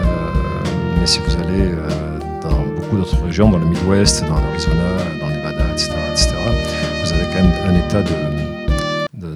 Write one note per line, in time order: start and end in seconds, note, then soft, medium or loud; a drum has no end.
0.00 0.29 A#1 medium
0.00 3.08 G3 medium
0.00 3.09 F4 medium
0.00 3.09 D5 medium
0.00 kick loud
0.00 closed hi-hat medium
0.04 0.22 D#4 medium
0.04 0.67 C5 medium
0.34 0.84 D#2 medium
0.34 0.52 A#4 medium
0.34 kick medium
0.34 closed hi-hat medium
0.65 0.83 F4 medium
0.65 1.89 A#4 medium
0.65 snare loud
0.65 closed hi-hat medium
0.96 1.21 D#2 medium
0.96 1.13 G4 medium
0.96 kick medium
0.96 closed hi-hat medium
1.27 1.52 D#2 medium
1.27 1.60 D4 medium
1.27 1.44 G4 medium
1.27 kick medium
1.27 closed hi-hat medium
1.58 2.33 D#2 medium
1.58 1.91 D#4 medium
1.58 1.76 D5 medium
1.58 kick medium
1.58 closed hi-hat medium
1.89 2.06 D#4 medium
1.89 2.21 F4 medium
1.89 snare loud
1.89 closed hi-hat medium
2.20 2.37 G4 medium
2.20 2.52 G4 medium
2.20 closed hi-hat medium
2.51 3.01 D#3 medium
2.51 2.68 C4 medium
2.51 2.84 A4 loud
2.51 kick loud
2.51 closed hi-hat medium
2.82 2.99 D4 medium
2.82 3.29 A#4 loud
2.82 snare soft
2.82 closed hi-hat medium
3.12 3.38 D#2 loud
3.12 9.07 G3 medium
3.12 9.07 A#3 medium
3.12 3.30 A#3 medium
3.12 9.07 F4 medium
3.12 kick loud
3.12 closed hi-hat medium
3.44 3.93 D#2 medium
3.44 3.61 A#3 medium
3.44 3.76 C5 medium
3.44 kick medium
3.44 closed hi-hat medium
3.74 3.92 C4 medium
3.74 4.20 A#4 loud
3.74 snare medium
3.74 closed hi-hat medium
4.05 4.30 D#2 medium
4.05 4.22 D#4 medium
4.05 kick medium
4.05 snare soft
4.05 closed hi-hat medium
4.21 4.28 A4 medium
4.36 4.61 D#2 medium
4.36 4.53 G4 medium
4.36 4.99 A#4 loud
4.36 kick medium
4.36 closed hi-hat medium
4.66 4.92 A#1 loud
4.66 4.84 G4 medium
4.66 kick medium
4.66 closed hi-hat medium
4.97 5.15 D#4 medium
4.97 8.68 D#5 loud
4.97 snare loud
4.97 closed hi-hat medium
5.29 5.46 F4 medium
5.29 closed hi-hat medium
5.59 5.84 D#2 medium
5.59 5.76 D#4 medium
5.59 5.73 D#4 medium
5.59 kick loud
5.59 snare soft
5.59 closed hi-hat medium
5.89 6.14 D#2 medium
5.89 6.38 D4 medium
5.89 6.08 F4 medium
5.89 closed hi-hat medium
6.21 6.46 A#1 medium
6.21 6.38 D#4 medium
6.21 kick loud
6.21 closed hi-hat medium
6.36 6.50 C4 medium
6.51 7.01 D#2 medium
6.51 7.14 D4 medium
6.51 6.69 A#4 medium
6.51 kick medium
6.51 closed hi-hat medium
6.82 6.99 F4 medium
6.82 snare loud
6.82 closed hi-hat medium
7.12 7.38 D#2 medium
7.12 8.36 G4 loud
7.12 7.30 G4 medium
7.12 kick medium
7.12 closed hi-hat medium
7.44 7.69 D#2 loud
7.44 7.62 G4 medium
7.44 kick medium
7.44 closed hi-hat medium
7.75 8.49 D#2 medium
7.75 7.93 D3 medium
7.75 kick medium
7.75 closed hi-hat medium
8.06 8.24 D#4 medium
8.06 snare loud
8.06 closed hi-hat medium
8.37 8.55 G4 medium
8.37 snare soft
8.37 closed hi-hat medium
8.68 9.07 D#3 medium
8.68 8.86 C4 medium
8.68 9.07 D5 loud
8.68 kick loud
8.68 closed hi-hat medium
8.99 9.07 D4 medium
8.99 closed hi-hat medium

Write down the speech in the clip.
Mais si vous allez dans beaucoup d'autres régions, dans le Midwest, dans l'Arizona, dans le Nevada, etc., etc., vous avez quand même un état de